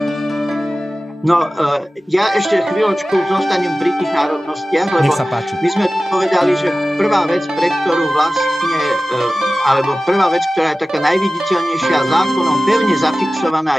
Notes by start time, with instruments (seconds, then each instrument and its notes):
Already playing: guzheng D3 A3, pipa D4, erhu D5, dizi D5
0.07 guzheng D4
0.29 guzheng E4
0.49 pipa E4, guzheng A4
0.56 erhu E5
0.76 pipa D4
1.41 high woodblock
2.23 pipa G4, dizi G5
2.29 erhu G5
2.45 pipa E4, dizi E5, erhu E5
2.62 dizi E5
2.67 pipa D4, dizi D5
2.71 erhu D5
3.09 guzheng G3, pipa G4, dizi G5, erhu G5
3.15 high woodblock
3.21 erhu A5
3.27 erhu G5
3.35 guzheng D4, erhu A5
3.43 erhu G5
3.53 erhu A5
3.59 guzheng G4, erhu G5
3.68 erhu A5
3.76 guzheng A4, erhu G5
3.82 erhu A5
3.92 erhu G5
3.99 pipa E4, guzheng D5, dizi E5, erhu A5
4.09 erhu G5
4.21 pipa D4, dizi D5, erhu D5
4.27 dizi G6
4.32 dizi D6 E6
4.37 dizi A5 C6
4.45 erhu G5, dizi G5
4.87 guzheng G3, pipa G4, erhu G5, dizi G5
4.92 high woodblock
5.10 pipa A4, erhu A5, dizi A5
5.16 dizi E6 G6
5.24 dizi C6 D6
5.30 erhu G5, dizi A5
5.35 dizi G5
5.70 erhu C6
5.76 pipa A4, erhu A5, dizi A5
5.84 pipa A4
5.91 pipa A4
6.00 pipa A4, dizi G5
6.06 pipa A4
6.12 pipa A4
6.23 pipa A4, dizi E5
6.28 pipa A4
6.38 guzheng D3, pipa D4, erhu E5
6.45 erhu D5, dizi D5
6.67 high woodblock
7.29 pipa G4
7.49 pipa A4
7.54 erhu A5, dizi A5
7.71 pipa G4, erhu G5
7.78 dizi G5
7.90 pipa C5, dizi D6
7.97 erhu C6, dizi C6
8.36 pipa C5, erhu C6
8.40 dizi C6, high woodblock
8.61 erhu D6
8.65 dizi D6
8.79 pipa C5
8.83 erhu C6, dizi C6
9.20 pipa D5, erhu D6
9.30 dizi D6
9.41 pipa C5
9.51 dizi C6
9.68 erhu A5
9.72 dizi A5
9.84 pipa G4, dizi A5
9.89 erhu G5
9.94 dizi G5
10.09 high woodblock
10.89 pipa D5
10.96 pipa C5, erhu C6, low woodblock
11.00 dizi C6
11.40 pipa D5
11.44 dizi D6
11.81 guzheng C3, pipa C5, erhu C6
11.85 dizi C6, high woodblock
12.07 guzheng G3
12.28 guzheng C4
12.51 guzheng D4
12.71 guzheng G4, pipa C5, erhu C6
13.14 pipa A4, erhu A5
13.19 dizi A5
13.35 pipa G4, erhu G5
13.41 dizi G5